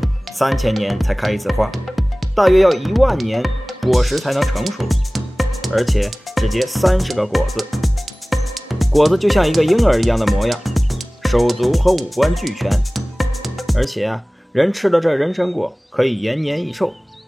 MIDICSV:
0, 0, Header, 1, 2, 480
1, 0, Start_track
1, 0, Tempo, 487805
1, 31, Time_signature, 4, 2, 24, 8
1, 13623, End_track
2, 0, Start_track
2, 0, Title_t, "Drums"
2, 30, Note_on_c, 9, 36, 108
2, 129, Note_off_c, 9, 36, 0
2, 270, Note_on_c, 9, 42, 88
2, 270, Note_on_c, 9, 56, 67
2, 368, Note_off_c, 9, 56, 0
2, 369, Note_off_c, 9, 42, 0
2, 510, Note_on_c, 9, 36, 110
2, 510, Note_on_c, 9, 37, 86
2, 609, Note_off_c, 9, 36, 0
2, 609, Note_off_c, 9, 37, 0
2, 646, Note_on_c, 9, 77, 64
2, 744, Note_off_c, 9, 77, 0
2, 750, Note_on_c, 9, 42, 82
2, 750, Note_on_c, 9, 77, 66
2, 849, Note_off_c, 9, 42, 0
2, 849, Note_off_c, 9, 77, 0
2, 886, Note_on_c, 9, 56, 66
2, 886, Note_on_c, 9, 64, 94
2, 985, Note_off_c, 9, 56, 0
2, 985, Note_off_c, 9, 64, 0
2, 990, Note_on_c, 9, 36, 106
2, 1089, Note_off_c, 9, 36, 0
2, 1230, Note_on_c, 9, 42, 85
2, 1230, Note_on_c, 9, 64, 87
2, 1328, Note_off_c, 9, 64, 0
2, 1329, Note_off_c, 9, 42, 0
2, 1470, Note_on_c, 9, 36, 109
2, 1470, Note_on_c, 9, 37, 87
2, 1470, Note_on_c, 9, 56, 64
2, 1568, Note_off_c, 9, 36, 0
2, 1568, Note_off_c, 9, 56, 0
2, 1569, Note_off_c, 9, 37, 0
2, 1710, Note_on_c, 9, 42, 89
2, 1710, Note_on_c, 9, 64, 88
2, 1808, Note_off_c, 9, 64, 0
2, 1809, Note_off_c, 9, 42, 0
2, 1846, Note_on_c, 9, 77, 63
2, 1944, Note_off_c, 9, 77, 0
2, 1950, Note_on_c, 9, 36, 113
2, 2048, Note_off_c, 9, 36, 0
2, 2086, Note_on_c, 9, 56, 65
2, 2184, Note_off_c, 9, 56, 0
2, 2190, Note_on_c, 9, 36, 53
2, 2190, Note_on_c, 9, 42, 88
2, 2288, Note_off_c, 9, 36, 0
2, 2289, Note_off_c, 9, 42, 0
2, 2430, Note_on_c, 9, 36, 105
2, 2430, Note_on_c, 9, 37, 92
2, 2529, Note_off_c, 9, 36, 0
2, 2529, Note_off_c, 9, 37, 0
2, 2566, Note_on_c, 9, 77, 62
2, 2664, Note_off_c, 9, 77, 0
2, 2670, Note_on_c, 9, 42, 86
2, 2670, Note_on_c, 9, 56, 69
2, 2670, Note_on_c, 9, 77, 64
2, 2768, Note_off_c, 9, 56, 0
2, 2768, Note_off_c, 9, 77, 0
2, 2769, Note_off_c, 9, 42, 0
2, 2806, Note_on_c, 9, 64, 98
2, 2904, Note_off_c, 9, 64, 0
2, 2910, Note_on_c, 9, 36, 111
2, 3009, Note_off_c, 9, 36, 0
2, 3046, Note_on_c, 9, 64, 83
2, 3145, Note_off_c, 9, 64, 0
2, 3151, Note_on_c, 9, 42, 88
2, 3249, Note_off_c, 9, 42, 0
2, 3286, Note_on_c, 9, 56, 67
2, 3385, Note_off_c, 9, 56, 0
2, 3390, Note_on_c, 9, 36, 113
2, 3390, Note_on_c, 9, 37, 90
2, 3489, Note_off_c, 9, 36, 0
2, 3489, Note_off_c, 9, 37, 0
2, 3630, Note_on_c, 9, 77, 66
2, 3631, Note_on_c, 9, 42, 88
2, 3729, Note_off_c, 9, 42, 0
2, 3729, Note_off_c, 9, 77, 0
2, 3767, Note_on_c, 9, 64, 93
2, 3865, Note_off_c, 9, 64, 0
2, 3870, Note_on_c, 9, 36, 126
2, 3870, Note_on_c, 9, 49, 104
2, 3870, Note_on_c, 9, 69, 69
2, 3969, Note_off_c, 9, 36, 0
2, 3969, Note_off_c, 9, 49, 0
2, 3969, Note_off_c, 9, 69, 0
2, 4006, Note_on_c, 9, 69, 48
2, 4105, Note_off_c, 9, 69, 0
2, 4111, Note_on_c, 9, 42, 98
2, 4209, Note_off_c, 9, 42, 0
2, 4247, Note_on_c, 9, 69, 31
2, 4345, Note_off_c, 9, 69, 0
2, 4350, Note_on_c, 9, 36, 117
2, 4350, Note_on_c, 9, 37, 102
2, 4350, Note_on_c, 9, 69, 69
2, 4449, Note_off_c, 9, 36, 0
2, 4449, Note_off_c, 9, 37, 0
2, 4449, Note_off_c, 9, 69, 0
2, 4486, Note_on_c, 9, 56, 69
2, 4486, Note_on_c, 9, 69, 45
2, 4585, Note_off_c, 9, 56, 0
2, 4585, Note_off_c, 9, 69, 0
2, 4590, Note_on_c, 9, 42, 97
2, 4689, Note_off_c, 9, 42, 0
2, 4726, Note_on_c, 9, 64, 101
2, 4824, Note_off_c, 9, 64, 0
2, 4830, Note_on_c, 9, 36, 124
2, 4830, Note_on_c, 9, 69, 70
2, 4929, Note_off_c, 9, 36, 0
2, 4929, Note_off_c, 9, 69, 0
2, 4966, Note_on_c, 9, 69, 43
2, 5065, Note_off_c, 9, 69, 0
2, 5070, Note_on_c, 9, 64, 104
2, 5071, Note_on_c, 9, 42, 94
2, 5168, Note_off_c, 9, 64, 0
2, 5169, Note_off_c, 9, 42, 0
2, 5310, Note_on_c, 9, 36, 126
2, 5310, Note_on_c, 9, 56, 65
2, 5311, Note_on_c, 9, 37, 102
2, 5311, Note_on_c, 9, 69, 65
2, 5408, Note_off_c, 9, 56, 0
2, 5409, Note_off_c, 9, 36, 0
2, 5409, Note_off_c, 9, 37, 0
2, 5409, Note_off_c, 9, 69, 0
2, 5446, Note_on_c, 9, 69, 44
2, 5545, Note_off_c, 9, 69, 0
2, 5550, Note_on_c, 9, 64, 96
2, 5551, Note_on_c, 9, 42, 97
2, 5648, Note_off_c, 9, 64, 0
2, 5649, Note_off_c, 9, 42, 0
2, 5686, Note_on_c, 9, 69, 31
2, 5686, Note_on_c, 9, 77, 69
2, 5784, Note_off_c, 9, 77, 0
2, 5785, Note_off_c, 9, 69, 0
2, 5790, Note_on_c, 9, 36, 125
2, 5790, Note_on_c, 9, 69, 66
2, 5889, Note_off_c, 9, 36, 0
2, 5889, Note_off_c, 9, 69, 0
2, 5926, Note_on_c, 9, 69, 47
2, 6025, Note_off_c, 9, 69, 0
2, 6030, Note_on_c, 9, 42, 93
2, 6129, Note_off_c, 9, 42, 0
2, 6166, Note_on_c, 9, 56, 68
2, 6166, Note_on_c, 9, 69, 31
2, 6265, Note_off_c, 9, 56, 0
2, 6265, Note_off_c, 9, 69, 0
2, 6270, Note_on_c, 9, 36, 126
2, 6271, Note_on_c, 9, 37, 100
2, 6271, Note_on_c, 9, 69, 63
2, 6369, Note_off_c, 9, 36, 0
2, 6369, Note_off_c, 9, 37, 0
2, 6369, Note_off_c, 9, 69, 0
2, 6407, Note_on_c, 9, 69, 45
2, 6505, Note_off_c, 9, 69, 0
2, 6511, Note_on_c, 9, 42, 100
2, 6609, Note_off_c, 9, 42, 0
2, 6646, Note_on_c, 9, 64, 99
2, 6744, Note_off_c, 9, 64, 0
2, 6751, Note_on_c, 9, 36, 127
2, 6751, Note_on_c, 9, 69, 63
2, 6849, Note_off_c, 9, 36, 0
2, 6849, Note_off_c, 9, 69, 0
2, 6886, Note_on_c, 9, 64, 91
2, 6887, Note_on_c, 9, 69, 43
2, 6985, Note_off_c, 9, 64, 0
2, 6985, Note_off_c, 9, 69, 0
2, 6991, Note_on_c, 9, 42, 98
2, 6991, Note_on_c, 9, 56, 68
2, 7089, Note_off_c, 9, 42, 0
2, 7089, Note_off_c, 9, 56, 0
2, 7231, Note_on_c, 9, 36, 125
2, 7231, Note_on_c, 9, 37, 98
2, 7231, Note_on_c, 9, 69, 64
2, 7329, Note_off_c, 9, 36, 0
2, 7329, Note_off_c, 9, 37, 0
2, 7329, Note_off_c, 9, 69, 0
2, 7367, Note_on_c, 9, 69, 46
2, 7465, Note_off_c, 9, 69, 0
2, 7471, Note_on_c, 9, 42, 105
2, 7471, Note_on_c, 9, 77, 72
2, 7569, Note_off_c, 9, 42, 0
2, 7569, Note_off_c, 9, 77, 0
2, 7607, Note_on_c, 9, 64, 100
2, 7607, Note_on_c, 9, 69, 30
2, 7705, Note_off_c, 9, 64, 0
2, 7706, Note_off_c, 9, 69, 0
2, 7711, Note_on_c, 9, 36, 127
2, 7711, Note_on_c, 9, 69, 62
2, 7809, Note_off_c, 9, 36, 0
2, 7810, Note_off_c, 9, 69, 0
2, 7847, Note_on_c, 9, 56, 69
2, 7847, Note_on_c, 9, 69, 44
2, 7945, Note_off_c, 9, 69, 0
2, 7946, Note_off_c, 9, 56, 0
2, 7951, Note_on_c, 9, 42, 102
2, 8049, Note_off_c, 9, 42, 0
2, 8087, Note_on_c, 9, 69, 31
2, 8186, Note_off_c, 9, 69, 0
2, 8191, Note_on_c, 9, 36, 127
2, 8191, Note_on_c, 9, 37, 103
2, 8191, Note_on_c, 9, 69, 62
2, 8289, Note_off_c, 9, 36, 0
2, 8290, Note_off_c, 9, 37, 0
2, 8290, Note_off_c, 9, 69, 0
2, 8327, Note_on_c, 9, 69, 42
2, 8425, Note_off_c, 9, 69, 0
2, 8431, Note_on_c, 9, 42, 96
2, 8529, Note_off_c, 9, 42, 0
2, 8567, Note_on_c, 9, 64, 99
2, 8666, Note_off_c, 9, 64, 0
2, 8671, Note_on_c, 9, 36, 127
2, 8671, Note_on_c, 9, 56, 65
2, 8671, Note_on_c, 9, 69, 63
2, 8769, Note_off_c, 9, 36, 0
2, 8770, Note_off_c, 9, 56, 0
2, 8770, Note_off_c, 9, 69, 0
2, 8807, Note_on_c, 9, 69, 42
2, 8905, Note_off_c, 9, 69, 0
2, 8911, Note_on_c, 9, 42, 101
2, 8911, Note_on_c, 9, 64, 99
2, 9010, Note_off_c, 9, 42, 0
2, 9010, Note_off_c, 9, 64, 0
2, 9151, Note_on_c, 9, 36, 127
2, 9151, Note_on_c, 9, 37, 97
2, 9151, Note_on_c, 9, 69, 64
2, 9249, Note_off_c, 9, 36, 0
2, 9250, Note_off_c, 9, 37, 0
2, 9250, Note_off_c, 9, 69, 0
2, 9287, Note_on_c, 9, 69, 41
2, 9386, Note_off_c, 9, 69, 0
2, 9391, Note_on_c, 9, 42, 101
2, 9391, Note_on_c, 9, 64, 99
2, 9490, Note_off_c, 9, 42, 0
2, 9490, Note_off_c, 9, 64, 0
2, 9527, Note_on_c, 9, 69, 30
2, 9528, Note_on_c, 9, 56, 68
2, 9528, Note_on_c, 9, 77, 75
2, 9626, Note_off_c, 9, 56, 0
2, 9626, Note_off_c, 9, 69, 0
2, 9626, Note_off_c, 9, 77, 0
2, 9631, Note_on_c, 9, 36, 122
2, 9631, Note_on_c, 9, 69, 63
2, 9729, Note_off_c, 9, 36, 0
2, 9730, Note_off_c, 9, 69, 0
2, 9767, Note_on_c, 9, 69, 42
2, 9866, Note_off_c, 9, 69, 0
2, 9871, Note_on_c, 9, 36, 65
2, 9871, Note_on_c, 9, 42, 94
2, 9969, Note_off_c, 9, 36, 0
2, 9969, Note_off_c, 9, 42, 0
2, 10007, Note_on_c, 9, 69, 28
2, 10105, Note_off_c, 9, 69, 0
2, 10111, Note_on_c, 9, 36, 127
2, 10111, Note_on_c, 9, 37, 92
2, 10111, Note_on_c, 9, 69, 64
2, 10209, Note_off_c, 9, 36, 0
2, 10209, Note_off_c, 9, 37, 0
2, 10209, Note_off_c, 9, 69, 0
2, 10247, Note_on_c, 9, 69, 40
2, 10345, Note_off_c, 9, 69, 0
2, 10351, Note_on_c, 9, 42, 97
2, 10351, Note_on_c, 9, 56, 63
2, 10449, Note_off_c, 9, 42, 0
2, 10450, Note_off_c, 9, 56, 0
2, 10486, Note_on_c, 9, 64, 99
2, 10487, Note_on_c, 9, 69, 26
2, 10585, Note_off_c, 9, 64, 0
2, 10585, Note_off_c, 9, 69, 0
2, 10591, Note_on_c, 9, 36, 127
2, 10591, Note_on_c, 9, 69, 62
2, 10689, Note_off_c, 9, 36, 0
2, 10689, Note_off_c, 9, 69, 0
2, 10726, Note_on_c, 9, 64, 86
2, 10727, Note_on_c, 9, 69, 42
2, 10825, Note_off_c, 9, 64, 0
2, 10825, Note_off_c, 9, 69, 0
2, 10831, Note_on_c, 9, 42, 96
2, 10930, Note_off_c, 9, 42, 0
2, 11071, Note_on_c, 9, 36, 127
2, 11072, Note_on_c, 9, 37, 92
2, 11072, Note_on_c, 9, 69, 62
2, 11169, Note_off_c, 9, 36, 0
2, 11170, Note_off_c, 9, 37, 0
2, 11170, Note_off_c, 9, 69, 0
2, 11206, Note_on_c, 9, 56, 62
2, 11207, Note_on_c, 9, 69, 40
2, 11304, Note_off_c, 9, 56, 0
2, 11305, Note_off_c, 9, 69, 0
2, 11311, Note_on_c, 9, 42, 105
2, 11311, Note_on_c, 9, 77, 73
2, 11409, Note_off_c, 9, 77, 0
2, 11410, Note_off_c, 9, 42, 0
2, 11446, Note_on_c, 9, 64, 91
2, 11447, Note_on_c, 9, 69, 29
2, 11545, Note_off_c, 9, 64, 0
2, 11545, Note_off_c, 9, 69, 0
2, 11551, Note_on_c, 9, 36, 123
2, 11551, Note_on_c, 9, 69, 63
2, 11649, Note_off_c, 9, 36, 0
2, 11650, Note_off_c, 9, 69, 0
2, 11688, Note_on_c, 9, 69, 44
2, 11786, Note_off_c, 9, 69, 0
2, 11792, Note_on_c, 9, 42, 93
2, 11890, Note_off_c, 9, 42, 0
2, 11928, Note_on_c, 9, 69, 29
2, 12026, Note_off_c, 9, 69, 0
2, 12031, Note_on_c, 9, 36, 123
2, 12031, Note_on_c, 9, 37, 94
2, 12031, Note_on_c, 9, 69, 63
2, 12129, Note_off_c, 9, 36, 0
2, 12130, Note_off_c, 9, 37, 0
2, 12130, Note_off_c, 9, 69, 0
2, 12166, Note_on_c, 9, 56, 60
2, 12167, Note_on_c, 9, 69, 43
2, 12265, Note_off_c, 9, 56, 0
2, 12266, Note_off_c, 9, 69, 0
2, 12271, Note_on_c, 9, 42, 95
2, 12369, Note_off_c, 9, 42, 0
2, 12407, Note_on_c, 9, 64, 96
2, 12505, Note_off_c, 9, 64, 0
2, 12511, Note_on_c, 9, 36, 125
2, 12511, Note_on_c, 9, 69, 65
2, 12609, Note_off_c, 9, 36, 0
2, 12610, Note_off_c, 9, 69, 0
2, 12647, Note_on_c, 9, 69, 42
2, 12746, Note_off_c, 9, 69, 0
2, 12751, Note_on_c, 9, 42, 92
2, 12751, Note_on_c, 9, 64, 91
2, 12850, Note_off_c, 9, 42, 0
2, 12850, Note_off_c, 9, 64, 0
2, 12991, Note_on_c, 9, 36, 121
2, 12991, Note_on_c, 9, 37, 94
2, 12991, Note_on_c, 9, 56, 63
2, 12991, Note_on_c, 9, 69, 60
2, 13089, Note_off_c, 9, 36, 0
2, 13089, Note_off_c, 9, 56, 0
2, 13090, Note_off_c, 9, 37, 0
2, 13090, Note_off_c, 9, 69, 0
2, 13127, Note_on_c, 9, 69, 44
2, 13226, Note_off_c, 9, 69, 0
2, 13231, Note_on_c, 9, 42, 100
2, 13231, Note_on_c, 9, 64, 93
2, 13329, Note_off_c, 9, 64, 0
2, 13330, Note_off_c, 9, 42, 0
2, 13367, Note_on_c, 9, 69, 29
2, 13367, Note_on_c, 9, 77, 73
2, 13465, Note_off_c, 9, 77, 0
2, 13466, Note_off_c, 9, 69, 0
2, 13471, Note_on_c, 9, 36, 118
2, 13471, Note_on_c, 9, 69, 65
2, 13569, Note_off_c, 9, 36, 0
2, 13570, Note_off_c, 9, 69, 0
2, 13623, End_track
0, 0, End_of_file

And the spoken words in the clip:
三千年才开一次花，大约要一万年果实才能成熟。而且只结三十个果子，果子就像一个婴儿一样的模样，手足和五官俱全。而且啊，人吃了这人参果可以延年益寿。